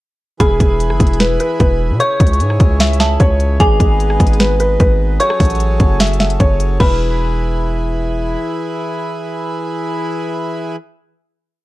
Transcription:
0.40 0.59 E1 loud
0.40 1.98 E3 medium
0.40 1.98 E4 medium
0.40 3.57 G#4 medium
0.40 1.16 G#4 loud
0.40 1.98 B4 medium
0.40 1.16 B5 medium
0.40 kick loud
0.40 closed hi-hat medium
0.60 0.92 E1 loud
0.60 kick loud
0.60 closed hi-hat medium
0.80 closed hi-hat medium
0.90 1.00 F#1 loud
0.90 cross-stick medium
1.00 1.38 E1 loud
1.00 kick loud
1.00 closed hi-hat medium
1.07 closed hi-hat medium
1.13 closed hi-hat soft
1.20 1.39 B4 medium
1.20 snare loud
1.20 closed hi-hat medium
1.40 1.59 B4 medium
1.40 closed hi-hat medium
1.60 1.92 E1 loud
1.60 1.98 B4 medium
1.60 kick loud
1.60 closed hi-hat medium
1.90 2.00 B2 loud
2.00 3.58 C#3 medium
2.00 3.58 C#4 medium
2.00 3.58 E4 medium
2.00 2.76 C#5 loud
2.00 2.96 C#6 loud
2.00 closed hi-hat medium
2.20 2.42 C#2 loud
2.20 kick loud
2.20 closed hi-hat medium
2.27 closed hi-hat medium
2.33 closed hi-hat soft
2.40 2.59 G#2 loud
2.40 closed hi-hat medium
2.50 cross-stick medium
2.60 3.18 C#2 loud
2.60 kick loud
2.60 closed hi-hat medium
2.80 2.99 E5 medium
2.80 snare loud
2.80 closed hi-hat soft
2.87 closed hi-hat medium
2.93 closed hi-hat medium
3.00 3.19 E5 medium
3.00 3.19 A5 medium
3.00 snare medium
3.00 closed hi-hat medium
3.20 3.58 C#2 loud
3.20 3.58 C#5 medium
3.20 kick loud
3.20 closed hi-hat medium
3.40 closed hi-hat medium
3.60 3.79 G#1 loud
3.60 5.18 G#3 medium
3.60 5.18 B3 medium
3.60 5.18 D#4 medium
3.60 4.36 G#4 loud
3.60 4.36 G#5 loud
3.60 kick loud
3.60 closed hi-hat medium
3.80 4.18 G#1 loud
3.80 kick loud
3.80 closed hi-hat medium
4.00 closed hi-hat medium
4.10 cross-stick medium
4.20 4.78 G#1 loud
4.20 kick loud
4.20 closed hi-hat medium
4.27 closed hi-hat medium
4.33 closed hi-hat soft
4.40 4.59 B4 medium
4.40 snare loud
4.40 closed hi-hat medium
4.60 4.79 B4 medium
4.60 closed hi-hat medium
4.80 5.18 G#1 loud
4.80 5.18 B4 medium
4.80 kick loud
4.80 closed hi-hat medium
5.20 6.78 F#3 medium
5.20 6.78 C#4 medium
5.20 6.78 G#4 medium
5.20 6.78 A4 medium
5.20 5.96 C#5 loud
5.20 6.36 C#6 loud
5.20 closed hi-hat medium
5.30 cross-stick loud
5.40 5.78 A1 loud
5.40 kick loud
5.40 closed hi-hat medium
5.40 open hi-hat medium
5.45 closed hi-hat medium
5.50 closed hi-hat medium
5.55 closed hi-hat soft
5.60 closed hi-hat medium
5.80 6.38 F#1 loud
5.80 kick loud
5.80 closed hi-hat medium
6.00 6.18 E5 medium
6.00 snare loud
6.00 closed hi-hat medium
6.07 closed hi-hat medium
6.13 closed hi-hat medium
6.20 6.39 E5 medium
6.20 snare loud
6.20 closed hi-hat soft
6.30 closed hi-hat medium
6.40 6.78 F#1 loud
6.40 6.78 C#5 medium
6.40 kick loud
6.40 closed hi-hat medium
6.60 closed hi-hat medium
6.80 8.36 E1 loud
6.80 10.76 E3 medium
6.80 10.76 E4 medium
6.80 10.76 G#4 medium
6.80 10.76 B4 medium
6.80 7.96 B4 medium
6.80 7.96 B5 medium
6.80 kick loud
6.80 crash medium

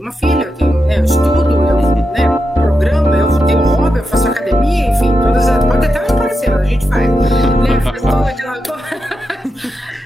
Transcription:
0.23 0.33 D2 loud
0.23 0.42 C4 medium
0.23 0.42 D4 medium
0.23 0.42 F4 medium
0.23 0.42 A4 medium
0.61 0.92 D2 loud
0.61 0.71 C4 medium
0.61 0.71 D4 medium
0.61 0.71 F4 medium
0.61 0.72 A4 medium
0.72 1.22 C5 medium
0.96 1.29 D2 medium
1.09 1.42 C4 medium
1.09 1.42 D4 medium
1.09 1.43 F4 medium
1.09 1.43 A4 loud
1.21 1.71 D5 loud
1.34 1.65 D2 medium
1.45 1.80 C4 medium
1.45 1.80 D4 medium
1.45 1.80 F4 medium
1.45 1.80 A4 medium
1.69 2.02 A1 loud
1.69 2.15 F5 loud
1.83 1.93 C4 loud
1.83 1.93 D4 medium
1.83 1.93 F4 medium
1.83 1.94 A4 loud
2.18 2.29 D2 loud
2.18 2.37 C4 medium
2.18 2.37 D4 medium
2.18 2.37 F4 medium
2.18 2.38 A4 loud
2.18 2.57 F5 loud
2.56 2.87 D2 loud
2.56 2.66 C4 medium
2.56 2.66 D4 medium
2.56 2.67 F4 medium
2.56 2.67 A4 medium
2.56 3.50 D5 medium
2.91 3.24 D2 medium
3.04 3.37 C4 medium
3.04 3.38 D4 medium
3.04 3.38 F4 medium
3.04 3.38 A4 loud
3.29 3.60 D2 medium
3.40 3.75 C4 medium
3.40 3.75 D4 medium
3.40 3.75 F4 medium
3.40 3.75 A4 medium
3.65 3.97 A1 loud
3.78 3.88 C4 loud
3.78 3.88 D4 medium
3.78 3.89 F4 medium
3.78 3.89 A4 loud
4.13 4.24 G1 medium
4.13 4.32 A#3 medium
4.13 4.32 C4 medium
4.13 4.33 F4 medium
4.13 4.33 A4 loud
4.38 4.52 D5 medium
4.51 4.82 G1 loud
4.51 4.61 A#3 medium
4.51 4.62 C4 medium
4.51 4.62 F4 medium
4.51 4.62 A4 medium
4.51 4.86 F5 loud
4.87 5.19 G1 medium
4.87 5.51 F5 loud
5.00 5.33 A#3 loud
5.00 5.33 C4 medium
5.00 5.33 F4 medium
5.00 5.33 A4 loud
5.25 5.56 G1 medium
5.35 5.70 A#3 medium
5.35 5.70 C4 medium
5.35 5.70 F4 medium
5.35 5.70 A4 loud
5.49 5.82 D#5 loud
5.60 5.93 D1 loud
5.73 5.83 A#3 loud
5.73 5.83 C4 medium
5.73 5.84 F4 medium
5.73 5.84 A4 loud
5.84 6.53 D5 medium
6.08 6.19 G1 loud
6.08 6.27 A#3 medium
6.08 6.27 C4 medium
6.08 6.28 F4 medium
6.08 6.28 A4 loud
6.46 6.78 G1 loud
6.46 6.56 A#3 medium
6.46 6.57 C4 medium
6.46 6.57 F4 medium
6.46 6.57 A4 medium
6.82 7.14 G1 medium
6.95 7.28 A#3 medium
6.95 7.28 C4 medium
6.95 7.28 F4 medium
6.95 7.28 A4 loud
7.20 7.51 G1 medium
7.30 7.65 A#3 medium
7.30 7.65 C4 medium
7.30 7.65 F4 medium
7.30 7.66 A4 medium
7.55 7.88 D1 loud
7.68 7.78 A#3 loud
7.68 7.79 C4 medium
7.68 7.79 F4 medium
7.68 7.79 A4 loud
8.02 8.26 G1 loud
8.02 8.21 A#3 medium
8.02 8.22 C4 medium
8.02 8.23 F4 medium
8.02 8.23 A4 medium
8.02 8.27 G5 medium

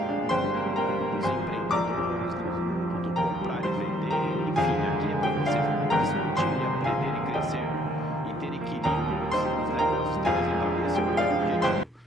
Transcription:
0.00 0.27 F2 medium
0.00 0.19 G#3 medium
0.00 0.33 A#3 soft
0.00 0.09 D4 medium
0.00 0.27 F4 medium
0.00 0.34 G4 medium
0.00 0.33 G#4 medium
0.00 0.27 D5 medium
0.00 0.33 F5 medium
0.00 0.31 G5 medium
0.00 0.33 G#5 medium
0.09 0.27 D4 medium
0.19 0.31 G#3 medium
0.29 1.21 G1 medium
0.29 0.73 C5 medium
0.29 0.73 G5 medium
0.29 0.76 C6 loud
0.43 0.61 G3 medium
0.54 0.72 A#3 medium
0.65 0.84 G3 medium
0.76 0.96 A#3 medium
0.76 1.21 A#4 medium
0.76 1.21 G5 medium
0.76 1.23 A#5 medium
0.89 1.07 G3 medium
1.01 1.19 A#3 medium
1.12 1.24 G3 medium
1.23 1.71 G#1 medium
1.23 1.69 C5 medium
1.23 1.69 G#5 medium
1.23 1.72 C6 medium
1.37 1.55 F3 medium
1.48 1.68 G#3 medium
1.61 1.73 F3 soft
1.71 3.14 A#1 medium
1.71 2.90 D5 medium
1.71 2.90 A#5 medium
1.71 2.93 D6 loud
1.85 2.04 F3 medium
1.97 2.16 F2 medium
2.09 2.28 F3 medium
2.21 2.40 F2 medium
2.33 2.52 F3 soft
2.45 2.64 F2 medium
2.57 2.76 F3 soft
2.70 2.82 G3 soft
2.82 3.01 F3 soft
2.94 3.13 F2 soft
3.06 3.18 F3 soft
3.16 4.53 D#2 medium
3.16 3.61 A#4 medium
3.16 3.61 G5 medium
3.16 3.64 A#5 medium
3.29 3.48 D#3 soft
3.41 3.60 G3 medium
3.54 3.72 D#3 soft
3.63 3.83 G3 medium
3.63 4.08 C5 medium
3.63 4.10 C6 medium
3.77 3.95 D#3 medium
3.88 4.07 G3 medium
4.00 4.18 D#3 medium
4.11 4.23 F3 medium
4.11 4.54 A#4 medium
4.11 4.54 G5 medium
4.11 4.56 A#5 medium
4.24 4.42 D#3 medium
4.35 4.53 G3 medium
4.47 4.57 D#3 medium
4.56 5.89 F2 medium
4.56 5.21 G#4 medium
4.56 5.21 F5 medium
4.56 5.24 G#5 loud
4.69 4.86 D3 medium
4.79 4.97 G#3 medium
4.91 5.09 D3 medium
5.02 5.20 G#3 medium
5.14 5.32 D3 medium
5.23 5.43 G#3 medium
5.23 5.46 G4 medium
5.23 5.47 G5 loud
5.37 5.55 D3 medium
5.46 5.59 D#3 medium
5.46 5.90 F4 medium
5.46 5.90 D5 medium
5.46 5.92 F5 medium
5.59 5.77 D3 medium
5.70 5.88 G#3 medium
5.81 5.93 D3 medium
5.90 6.37 G1 medium
5.90 6.35 A#4 medium
5.90 6.35 G5 medium
5.90 6.38 A#5 loud
6.03 6.22 D#3 medium
6.15 6.34 G3 medium
6.26 6.38 D#3 medium
6.37 6.84 G#1 medium
6.37 6.82 C5 medium
6.37 6.82 G#5 medium
6.37 6.85 C6 loud
6.50 6.69 C3 medium
6.62 6.81 C4 medium
6.74 6.86 C3 medium
6.84 7.34 A#1 medium
6.84 7.31 G#4 medium
6.84 7.31 F5 medium
6.84 7.34 G#5 medium
6.98 7.18 D3 soft
7.10 7.30 A#3 medium
7.22 7.35 D3 soft
7.34 8.82 D#2 medium
7.34 8.57 G4 medium
7.34 8.56 D#5 medium
7.34 8.60 G5 medium
7.48 7.68 D#3 soft
7.61 7.81 A#3 medium
7.73 7.93 D#3 medium
7.86 8.06 A#3 medium
7.99 8.19 D#3 soft
8.10 8.31 A#3 soft
8.24 8.44 D#3 medium
8.35 8.48 F3 soft
8.48 8.68 D#3 soft
8.61 8.81 A#3 medium
8.73 8.85 D#3 soft
8.84 10.22 D#1 medium
8.84 10.23 D#2 medium
8.84 9.30 A#4 medium
8.84 9.30 G5 medium
8.84 9.33 A#5 loud
8.97 9.17 A#2 medium
9.10 9.29 G3 medium
9.22 9.41 A#3 medium
9.31 9.52 D#4 medium
9.31 9.77 C5 medium
9.31 9.79 C6 loud
9.45 9.64 G4 medium
9.57 9.76 D#4 medium
9.69 9.87 A#3 medium
9.79 9.99 D#4 medium
9.79 10.23 A#4 medium
9.79 10.23 G5 medium
9.79 10.26 A#5 medium
9.93 10.11 G4 medium
10.05 10.23 D#4 medium
10.16 10.27 G3 medium
10.25 11.58 F1 medium
10.25 11.59 F2 medium
10.25 10.91 G#4 medium
10.25 10.91 F5 medium
10.25 10.94 G#5 loud
10.39 10.57 F3 medium
10.51 10.69 G#3 medium
10.62 10.80 D4 medium
10.72 10.90 G#3 medium
10.85 11.02 D4 medium
10.95 11.14 G#3 medium
10.95 11.16 G4 medium
10.95 11.17 G5 medium
11.08 11.25 F3 medium
11.17 11.36 G#3 medium
11.17 11.60 F4 medium
11.17 11.60 D5 medium
11.17 11.63 F5 loud
11.30 11.47 D4 medium
11.42 11.59 G#3 medium
11.53 11.64 F3 medium
11.62 11.83 G1 loud
11.62 11.83 C5 medium
11.62 11.83 G5 medium
11.62 11.83 C6 loud
11.76 11.83 G2 medium

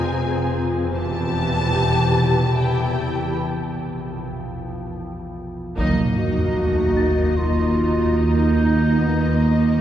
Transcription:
0.00 0.95 F1 soft
0.00 0.94 F2 soft
0.00 0.98 F2 medium
0.00 0.94 C4 soft
0.00 0.98 F4 soft
0.00 0.94 G#4 soft
0.00 0.95 C5 soft
0.00 0.99 F5 medium
0.00 1.75 F5 soft
0.00 0.59 G#5 medium
0.00 1.74 G6 soft
0.97 3.34 E1 soft
0.97 3.34 E2 soft
0.97 3.39 E2 medium
0.97 2.54 E3 soft
0.97 2.54 G4 soft
0.97 3.38 G4 soft
0.97 3.39 B4 soft
0.97 3.39 G5 soft
0.97 2.54 A5 medium
2.18 3.34 A6 soft
2.58 3.36 E4 soft
2.58 3.36 G4 soft
2.58 3.38 G5 soft
3.38 5.78 A#1 soft
5.76 9.80 D#2 soft
5.76 9.80 D#2 medium
5.76 6.15 F#3 soft
5.76 9.80 A#3 soft
5.76 9.80 D#4 medium
5.76 9.80 D#4 soft
5.76 9.80 D#5 medium
5.76 9.80 D#5 soft
5.76 9.80 A#5 medium
5.76 taiko soft
5.76 sub drop soft
6.17 6.58 A#3 soft
6.17 7.38 F#4 soft
6.58 6.98 A3 soft
6.97 8.98 A#3 soft
6.97 9.34 A6 soft
7.37 8.17 F4 soft
8.18 9.80 D#4 medium
8.98 9.38 B3 soft
9.38 9.77 A#3 soft

